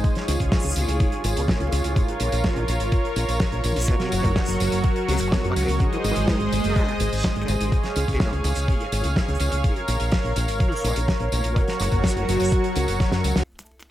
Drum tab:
HH |xxxxxxxxxxxxxxxx|xxxxxxxxxxxxxxxx|xxxxxxxxxxxxxxxx|xxxxxxxxxxxxxxxx|
TB |x-xxx-xxx-xx--xx|x-xxx-xxx-xx--xx|--x-x-xx--xxx-xx|x-xxx-xxx-xx--xx|
SD |-o--o-------o---|----o-------o---|-o--o-------o---|----o-------o---|
BD |o--oo---o---o---|o---o---o---o---|o--oo---o---o---|o---o---o---o---|

HH |xxxxxxxxxxxxxxxx|xxxxxxxxxxxxxxxx|xxxxxxxxxxxxxxxx|
TB |x-xxx-xx--xx--xx|x-xx--xxx-xxx-xx|x-xxx-xxx-xx--xx|
SD |-o--o-------o---|----o-------o---|-o--o-------oo-o|
BD |o--oo---o---o---|o---o---o---o---|o--oo---o---o---|